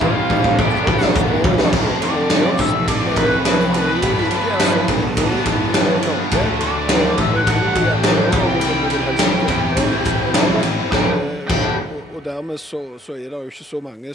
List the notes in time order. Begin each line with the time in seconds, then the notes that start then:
Already playing: C3 E3 G3 C4 E4 G4 E5
0.00 C3 G3 C4 E4 F4, kick
0.15 G3 C4 E4
0.30 C2 C3 G3 C4 E4, kick
0.44 G2, muted overdriven electric guitar stroke, kick
0.58 G1 G2 D3 G3 A3 B3 D4 G4, kick
0.73 G3 B3 D4
0.87 D3 G3 B3 D4, kick
1.01 muted overdriven electric guitar stroke, snare
1.16 G1 G2 D3 G3 B3 D4, kick
1.44 F1, kick
1.58 G3 B3 D4, snare
1.73 F1 F2 C3 F3 A3 C4 F4, kick, crash
1.87 snare
2.01 C3 F3 A3 C4 D5, ride
2.30 F2 C3 F3 A3 C4, snare, ride
2.44 F3 A3 C4
2.59 C2 C3 F3 A3 C4 E5, kick, ride
2.73 muted overdriven electric guitar stroke
2.88 C2 F2 C3 F3 A3 C4 F4 D5, kick, ride
3.01 F3 A3 C4
3.16 C2 C3 F3 A3 C4 B4, kick, ride
3.44 F2 C3 F3 A3 C4, snare, ride
3.58 F3 A3 C4
3.73 C3 F3 A3 C4 B4, ride
3.88 F3 A3 C4
4.02 G1 G2 D3 G3 B3 D4 G4, kick, ride
4.17 snare
4.31 D3 G3 B3 D4, ride
4.59 G2 D3 G3 B3 D4, snare, ride
4.74 G3 B3 D4
4.88 B1 D3 G3 B3 D4, kick, ride
5.03 muted overdriven electric guitar stroke
5.17 G1 G2 D3 G3 B3 D4 G4, kick, ride
5.30 G3 B3 D4
5.44 G1 D3 G3 B3 D4, kick, ride
5.73 G2 D3 G3 B3 D4, snare, ride
5.87 G3 B3 D4
6.02 D3 G3 B3 D4, ride
6.16 G3 B3 D4
6.31 D2 D3 F#3 A3 D4, kick, ride
6.35 F#4
6.60 D3 F#3 A3 D4 D5, ride
6.89 D3 F#3 A3 D4, snare, ride
7.03 F#3 A3 D4
7.18 A1 D3 F#3 A3 D4 E5, kick, ride
7.33 F#5, muted overdriven electric guitar stroke
7.47 A1 D3 A3 D4 F#4, kick, ride
7.61 F#3 A3 D4
7.75 A1 D3 F#3 A3 D4, kick, ride
7.92 G5
8.04 D3 F#3 A3 D4, snare, ride
8.19 F#3 A3 D4
8.32 C2 C3 E3 G3 C4 E4 G4 G5, kick, ride
8.47 G3 C4 E4
8.60 C3 G3 C4 E4, ride
8.90 C3 G3 C4 E4, ride
9.19 C3 G3 C4 E4, snare, ride
9.33 G3 C4 E4
9.47 E2 C3 E3 G3 C4 E4 G4, kick, ride
9.62 muted overdriven electric guitar stroke
9.77 C2, kick, ride
9.90 G3 C4 E4
10.04 C2 C3 G3 C4 E4, kick, ride
10.33 C3 G3 C4 E4, snare, ride
10.48 B1 G3 C4 E4
10.62 A1 C3 G3 C4 E4, ride
10.76 G1 G3 C4 E4
10.92 G1 G2 D3 G3 B3 D4 G4 G5, kick, snare
11.48 G1 G2 D3 G3 B3 G5, kick, crash
11.52 D4 G4